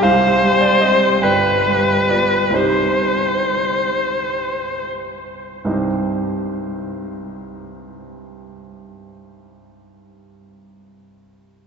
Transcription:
0.03 grand piano C2 F5, viola C5
0.42 grand piano G3
0.61 grand piano D5
0.81 grand piano C4 G4 D#5
1.22 grand piano G1 B4 D5 G5, viola B4
1.67 grand piano G3
2.09 grand piano B3 F4 D5
2.50 grand piano C2 G3 C4 C5
2.55 grand piano D#4 G4, viola C5
5.65 grand piano C2 G2 G3 C4 D#4 G4

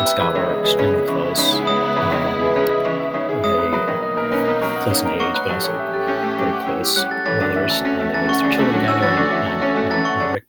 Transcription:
0.05 grand piano B4
0.20 double bass section C#2, cello E3, string section B3 E4, vibraphone G#4, grand piano B4
0.35 cello D#3, grand piano C#5
0.49 vibraphone G#4, grand piano D#5
0.64 grand piano G#4, vibraphone B4
0.79 cello C#4, vibraphone G#4, grand piano B4
0.94 grand piano D#5
1.08 cello E3, vibraphone C#4
1.24 grand piano E5
1.37 cello C#3, vibraphone D#4, grand piano C#5
1.53 grand piano G#4
1.67 cello G#3, vibraphone C#5, grand piano E5, glockenspiel D#6
1.83 grand piano B4
1.96 cello E3, vibraphone G#4, grand piano B4
2.11 cello D#3, grand piano C#5
2.26 vibraphone G#4, grand piano D#5
2.41 grand piano G#4, vibraphone B4
2.55 cello C#4, vibraphone G#4, grand piano B4
2.70 grand piano D#5
2.85 cello E3, vibraphone C#4
2.99 grand piano E5
3.14 cello C#3, vibraphone D#4, grand piano C#5
3.29 grand piano G#4
3.43 cello G#3, vibraphone C#5, grand piano E5, glockenspiel D#6
3.58 grand piano B4
3.73 double bass section B1, cello F#3, string section A#3 D#4, vibraphone A#4, grand piano B4
3.87 cello D#3, grand piano C#5
4.02 vibraphone A#4, grand piano D#5
4.17 grand piano A#4, vibraphone B4
4.32 cello C#4, vibraphone A#4, grand piano B4
4.47 cello B3, grand piano D#5
4.61 cello F#3, vibraphone C#4, grand piano A#4
4.76 grand piano F#5
4.90 cello C#3, vibraphone D#4, grand piano C#5
5.05 grand piano A#4
5.20 cello A#3, vibraphone C#5, grand piano F#5, glockenspiel C#6
5.34 grand piano B4, glockenspiel F#6
5.48 double bass section A2, cello F#3, string section C#4 G4, vibraphone G4, grand piano A4
5.64 cello E3, grand piano C#5
5.79 vibraphone G4, grand piano E5
5.93 grand piano G4, vibraphone A4
6.07 cello C#4, vibraphone G4, grand piano A4
6.22 cello A3, grand piano E5
6.37 cello F#3, vibraphone C#4, grand piano G4
6.53 grand piano F#5
6.66 cello C#3, vibraphone E4, grand piano C#5
6.82 grand piano G4
6.96 cello G3, vibraphone C#5, grand piano F#5, glockenspiel F#6
7.11 grand piano A4, glockenspiel A6
7.26 double bass section D2, cello E3, string section C#4 F#4, vibraphone A4, grand piano C#5, glockenspiel A6
7.40 cello D3, vibraphone F#4, grand piano D5
7.55 cello E3, grand piano E5
7.70 vibraphone F#4, grand piano A4
7.85 cello C#4, vibraphone A4, grand piano C#5
7.99 cello A3, vibraphone F#4, grand piano E5
8.14 cello E3, grand piano A4, glockenspiel A6
8.29 vibraphone C#4, grand piano F#5, glockenspiel C#6
8.43 cello C#3, vibraphone C#5, grand piano D5
8.58 cello A3, vibraphone D4, grand piano A4
8.73 cello F#3, grand piano F#5
8.88 vibraphone C#5, grand piano C#5, glockenspiel E6
9.02 cello E3, vibraphone A4, grand piano C#5, glockenspiel A6
9.17 cello D3, vibraphone F#4, grand piano D5
9.32 cello E3, grand piano E5
9.46 vibraphone F#4, grand piano A4
9.61 cello C#4, vibraphone A4, grand piano C#5
9.75 cello A3, vibraphone F#4, grand piano E5
9.90 cello E3, grand piano A4, glockenspiel A6
10.05 vibraphone C#4, grand piano F#5, glockenspiel C#6
10.20 cello C#3, vibraphone C#5, grand piano D5

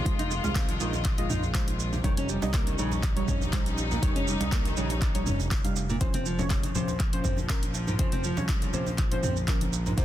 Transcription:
Already playing: string section D#3 G#3 F4
0.05 analog synth bass F1, nylon-string guitar F3, synth stab G#3 F4 D#5, kick, closed hi-hat, djembe bass, shaker
0.19 nylon-string guitar D#4, closed hi-hat, djembe tone, shaker
0.31 nylon-string guitar G#3, shaker
0.44 analog synth bass C2, synth stab G#3 F4 F5, djembe slap, djembe tone, shaker
0.55 nylon-string guitar C4, kick, clap, closed hi-hat, shaker
0.69 nylon-string guitar F3, closed hi-hat, djembe tone, shaker
0.80 analog synth bass A#1, nylon-string guitar D#3, synth stab G#3 F4 D#5, shaker
0.93 djembe slap, djembe tone, shaker
1.05 kick, clap, closed hi-hat, shaker
1.18 synth stab G#3 F4 D#5, closed hi-hat, djembe tone
1.30 nylon-string guitar D#4, mid tom, djembe bass, shaker
1.42 djembe tone, shaker
1.55 synth stab G#3 F4 C5, kick, clap, closed hi-hat, shaker
1.67 closed hi-hat, djembe tone, shaker
1.80 djembe slap, shaker
1.93 nylon-string guitar C3, djembe tone, shaker
2.04 analog synth bass F1, nylon-string guitar D#3, synth stab G3 D#4 C#5, string section G3 C#4 D#4, kick, closed hi-hat, djembe bass, shaker
2.17 nylon-string guitar C#4, closed hi-hat, djembe tone, shaker
2.29 nylon-string guitar G3, shaker
2.42 analog synth bass C2, synth stab G3 D#4 D#5, djembe slap, djembe tone, shaker
2.54 nylon-string guitar A#3, kick, clap, closed hi-hat, shaker
2.67 nylon-string guitar D#3, closed hi-hat, djembe tone, shaker
2.78 analog synth bass A#1, nylon-string guitar C#3, synth stab G3 D#4 C#5, shaker
2.91 djembe slap, djembe tone, shaker
3.03 kick, clap, closed hi-hat, shaker
3.16 synth stab G3 D#4 C#5, closed hi-hat, djembe tone
3.28 nylon-string guitar C#4, kick, mid tom, djembe slap, shaker
3.41 djembe tone, shaker
3.53 synth stab G3 D#4 C5, kick, clap, closed hi-hat, shaker
3.66 closed hi-hat, djembe tone, shaker
3.78 djembe slap, shaker
3.91 nylon-string guitar A#2, djembe tone, shaker
4.02 analog synth bass F1, nylon-string guitar D#3, synth stab G3 D#4 C#5, kick, closed hi-hat, djembe bass, shaker
4.16 nylon-string guitar C#4, closed hi-hat, djembe tone, shaker
4.27 nylon-string guitar G3, shaker
4.40 analog synth bass C2, synth stab G3 D#4 D#5, closed hi-hat, djembe slap, djembe tone, shaker
4.52 nylon-string guitar A#3, kick, clap, closed hi-hat, shaker
4.65 nylon-string guitar D#3, closed hi-hat, djembe tone, shaker
4.77 analog synth bass A#1, nylon-string guitar C#3, synth stab G3 D#4 C#5, shaker
4.90 closed hi-hat, djembe slap, djembe tone, shaker
5.02 kick, clap, closed hi-hat, shaker
5.15 synth stab G3 D#4 C#5, closed hi-hat, djembe tone, shaker
5.26 analog synth bass F1, nylon-string guitar C#4, mid tom, djembe bass, shaker
5.40 analog synth bass F1, djembe tone, shaker
5.51 analog synth bass F1, kick, clap, closed hi-hat, shaker
5.64 synth stab G3 D#4 F5, closed hi-hat, djembe tone, shaker
5.76 djembe slap, shaker
5.89 nylon-string guitar A#2, djembe tone, shaker
6.01 analog synth bass F1, nylon-string guitar C#3, synth stab F3 C#4 C5, string section F3, kick, closed hi-hat, djembe bass, shaker
6.13 nylon-string guitar C4, closed hi-hat, djembe tone, high conga, shaker
6.26 nylon-string guitar F3, shaker
6.39 synth stab F3 C#4 C#5, djembe slap, djembe tone, low conga, shaker
6.50 nylon-string guitar G#3, kick, clap, closed hi-hat, high conga, shaker
6.63 nylon-string guitar C#3, closed hi-hat, djembe tone, shaker
6.75 analog synth bass A#1, nylon-string guitar C3, synth stab F3 C#4 C5, high conga, low conga, shaker
6.88 djembe slap, djembe tone, shaker
7.00 kick, clap, closed hi-hat, high conga, shaker
7.13 synth stab F3 C#4 C5, closed hi-hat, djembe tone
7.24 nylon-string guitar C4, kick, mid tom, djembe slap, shaker
7.37 djembe tone, high conga, low conga, shaker
7.49 synth stab F3 C#4 A#4, kick, clap, closed hi-hat, shaker
7.63 closed hi-hat, djembe tone, shaker
7.74 djembe slap, shaker
7.87 nylon-string guitar G#2, djembe tone, shaker
7.99 analog synth bass F1, nylon-string guitar C#3, synth stab F3 C#4 C5, kick, closed hi-hat, djembe bass, shaker
8.12 nylon-string guitar C4, closed hi-hat, djembe tone, high conga, shaker
8.24 nylon-string guitar F3, shaker
8.37 analog synth bass C2, synth stab F3 C#4 C#5, djembe slap, djembe tone, low conga, shaker
8.49 nylon-string guitar G#3, kick, clap, closed hi-hat, high conga, shaker
8.61 nylon-string guitar C#3, closed hi-hat, djembe tone, shaker
8.73 analog synth bass A#1, nylon-string guitar C3, synth stab F3 C#4 C5, high conga, low conga, shaker
8.86 djembe slap, djembe tone, shaker
8.98 kick, clap, closed hi-hat, high conga, shaker
9.11 synth stab F3 C#4 C5, closed hi-hat, djembe tone, low conga
9.23 nylon-string guitar C4, mid tom, high conga, djembe bass, shaker
9.36 djembe tone, shaker
9.48 synth stab F3 C#4 A#4, kick, clap, closed hi-hat, shaker
9.61 closed hi-hat, djembe tone, high conga, shaker
9.73 djembe slap, shaker
9.86 nylon-string guitar G#2, djembe tone, shaker
9.97 analog synth bass F1, string section C3 A#3 D#4, nylon-string guitar C3, synth stab A#3 D#4 C5, kick, closed hi-hat, djembe bass, shaker

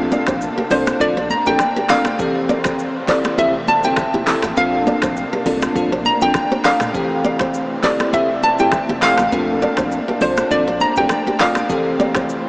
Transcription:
Already playing: sub bass A#1, string section C3 A3 A#3 D4, fm electric piano C4 D4 F4 A4, synth pluck F5
0.12 nylon-string guitar A#4 D5, high conga, shaker
0.27 sub bass A#1, nylon-string guitar A4 C5, finger snap, kick, cross-stick, shaker
0.41 shaker
0.58 nylon-string guitar G4 A#4
0.70 sub bass C2, fm electric piano C4 D4 F4 A4, nylon-string guitar A#4 D5, synth pluck C5, kick, open hi-hat, low conga, shaker
0.87 finger snap, cross-stick, high conga, shaker
1.00 sub bass A#1, fm electric piano C4 D4 F4 A4, synth pluck D5, kick, shaker
1.17 nylon-string guitar A4 C5
1.30 synth pluck A#5, high conga, shaker
1.46 sub bass A#1, fm electric piano C4 D4 F4 A4, nylon-string guitar G4 A#4, synth pluck G5, shaker
1.59 finger snap, cross-stick, low conga, shaker
1.76 nylon-string guitar G4 A#4, high conga
1.89 sub bass E1, fm electric piano C4 D4 F4 A4, nylon-string guitar A#4 D5, synth pluck F5, finger snap, cross-stick, clap, open hi-hat, low conga, shaker
2.05 finger snap, cross-stick, high conga, shaker
2.19 sub bass F1, fm electric piano E3 C4 G4 A4, string section E3 C4, kick, shaker
2.49 nylon-string guitar A#4 D5, high conga, shaker
2.64 sub bass F1, nylon-string guitar A4 C5, finger snap, kick, cross-stick, shaker
2.79 shaker
3.08 sub bass E1, fm electric piano C4 E4 G4 A4, nylon-string guitar A4 C5, synth pluck D5, kick, clap, open hi-hat, low conga, shaker
3.24 finger snap, cross-stick, high conga, shaker
3.38 sub bass F1, fm electric piano C4 E4 G4 A4, nylon-string guitar F4 A4, synth pluck E5, kick, shaker
3.68 nylon-string guitar F4 A4, synth pluck A5, high conga, shaker
3.84 sub bass G1, fm electric piano C4 E4 G4 A4, nylon-string guitar E4 G4, synth pluck G5, shaker
3.96 finger snap, kick, cross-stick, low conga, shaker
4.14 sub bass F1, nylon-string guitar E4 G4, high conga
4.27 fm electric piano C4 E4 G4 A4, finger snap, cross-stick, clap, open hi-hat, low conga, shaker
4.42 sub bass A1, nylon-string guitar F4 A4, finger snap, cross-stick, high conga, shaker
4.56 sub bass A#1, string section A3 A#3 D4, fm electric piano C4 D4 F4 A4, nylon-string guitar F4 A#4, synth pluck F5, shaker
4.87 nylon-string guitar A#4 D5, high conga, shaker
5.02 sub bass A#1, nylon-string guitar A4 C5, finger snap, kick, cross-stick, shaker
5.16 shaker
5.33 nylon-string guitar G4 A#4
5.46 sub bass C2, fm electric piano C4 D4 F4 A4, nylon-string guitar F4 A4, kick, open hi-hat, low conga, shaker
5.62 finger snap, cross-stick, high conga, shaker
5.75 sub bass A#1, fm electric piano C4 D4 F4 A4, kick, low conga, shaker
5.92 nylon-string guitar A4 C5
6.05 synth pluck A#5, high conga, shaker
6.21 sub bass A#1, fm electric piano C4 D4 F4 A4, nylon-string guitar F4 A4, synth pluck G5, high conga, shaker
6.34 finger snap, kick, cross-stick, low conga, shaker
6.51 nylon-string guitar A4 C5, high conga
6.64 sub bass E1, fm electric piano C4 D4 F4 A4, nylon-string guitar A#4 D5, synth pluck F5, finger snap, cross-stick, clap, open hi-hat, low conga, shaker
6.80 finger snap, cross-stick, mid tom, high conga, shaker
6.94 sub bass F1, fm electric piano E3 C4 G4 A4, string section E3 C4, kick, shaker
7.24 nylon-string guitar A#4 D5, high conga, shaker
7.39 sub bass F1, nylon-string guitar A4 C5, finger snap, kick, cross-stick, shaker
7.54 shaker
7.83 sub bass E1, fm electric piano C4 E4 G4 A4, nylon-string guitar A4 C5, synth pluck D5, kick, clap, open hi-hat, low conga, shaker
7.99 finger snap, cross-stick, high conga, shaker
8.13 sub bass F1, fm electric piano C4 E4 G4 A4, nylon-string guitar F4 A4, synth pluck E5, kick, shaker
8.43 nylon-string guitar F4 A4, synth pluck A5, high conga, shaker
8.59 sub bass G1, fm electric piano C4 E4 G4 A4, nylon-string guitar E4 G4, synth pluck G5, shaker
8.72 finger snap, kick, cross-stick, low conga, shaker
8.89 sub bass F1, nylon-string guitar E4 G4, high conga
9.02 fm electric piano C4 E4 G4 A4, synth pluck F5, finger snap, cross-stick, clap, open hi-hat, low conga, shaker
9.18 sub bass A1, nylon-string guitar F4 A4, finger snap, cross-stick, high conga, shaker
9.32 sub bass A#1, string section A#3 D4, fm electric piano C4 D4 F4 A4, nylon-string guitar F4 A#4, shaker
9.62 nylon-string guitar A#4 D5, high conga, shaker
9.77 sub bass A#1, nylon-string guitar A4 C5, finger snap, kick, cross-stick, shaker
9.92 shaker
10.08 nylon-string guitar G4 A#4
10.21 sub bass C2, fm electric piano C4 D4 F4 A4, nylon-string guitar A#4 D5, synth pluck C5, kick, open hi-hat, low conga, shaker
10.37 finger snap, cross-stick, high conga, shaker
10.51 sub bass A#1, fm electric piano C4 D4 F4 A4, synth pluck D5, kick, shaker
10.68 nylon-string guitar A4 C5
10.80 synth pluck A#5, high conga, shaker
10.96 sub bass A#1, fm electric piano C4 D4 F4 A4, nylon-string guitar G4 A#4, synth pluck G5, shaker
11.09 finger snap, cross-stick, low conga, shaker
11.27 nylon-string guitar G4 A#4, high conga
11.39 sub bass E1, fm electric piano C4 D4 F4 A4, nylon-string guitar A#4 D5, synth pluck F5, finger snap, cross-stick, clap, open hi-hat, low conga, shaker
11.55 finger snap, cross-stick, high conga, shaker
11.69 sub bass F1, fm electric piano E3 C4 G4 A4, string section E3 C4, kick, shaker
12.00 nylon-string guitar A#4 D5, high conga, shaker
12.15 sub bass F1, nylon-string guitar A4 C5, finger snap, kick, cross-stick, shaker
12.29 shaker

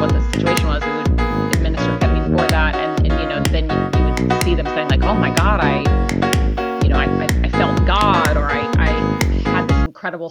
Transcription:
Already playing: tuba G#1, grand piano A#3 B3 G#4
0.09 kick
0.33 tuba G#1, finger snap
0.46 grand piano A#3 B3 G#4
0.57 tuba G#1, finger snap, kick
0.81 grand piano A#3 B3 G#4
1.06 tuba A#1, kick
1.18 grand piano A#3 B3 G#4
1.29 tuba G#1
1.53 tuba F#1, finger snap, kick
1.77 tuba A#1, grand piano A#3 B3 C#4
2.01 tuba D#2, grand piano C#4 D#4 F#4, kick
2.25 tuba D#2
2.38 grand piano C#4 D#4 F#4
2.49 tuba F#2, finger snap, kick
2.73 grand piano C#4 D#4 F#4
2.97 tuba D#2, kick
3.10 grand piano C#4 D#4 F4
3.21 tuba C#2
3.34 tuba C#2
3.45 tuba D#2, finger snap, kick
3.69 tuba F#1, grand piano C#4 D#4 F#4
3.93 tuba B1, grand piano B3 D#4 F#4, kick
4.17 tuba B1, finger snap
4.30 grand piano B3 D#4 F#4
4.41 tuba C#2, finger snap, kick
4.65 grand piano B3 D#4 F#4
4.90 tuba B1, kick
5.02 grand piano B3 D#4 F#4
5.13 tuba A#1
5.37 tuba B1, finger snap, kick
5.61 tuba C#2, grand piano B3 D#4 F#4
5.85 tuba F#1, grand piano A#3 C#4 F#4, kick
6.09 tuba F#1, finger snap
6.22 grand piano A#3 C#4 F#4
6.33 tuba G#1, finger snap, kick
6.57 grand piano A#3 C#4 F#4
6.81 tuba F#1, kick
6.94 grand piano A#3 C#4 F#4
7.05 tuba F#1
7.29 tuba A#1, finger snap, kick
7.53 tuba G#1, grand piano A#3 B3 G#4
7.77 kick
8.01 tuba G#1, finger snap
8.14 grand piano A#3 B3 C#4
8.25 tuba G#1, finger snap, kick
8.49 grand piano A#3 B3 G#4
8.73 tuba A#1, kick
8.86 grand piano A#3 B3 G#4
8.97 tuba G#1
9.21 tuba F#1, finger snap, kick
9.45 tuba G#1, grand piano A#3 B3 G#4
9.69 tuba C#2, grand piano C#4 F4 G#4, kick

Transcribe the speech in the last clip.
what the situation was, we would administer ketamine for that. And, and you know, then you, you would see them saying, like, oh my God, I, you know, I, I, I felt God or I, I had this incredible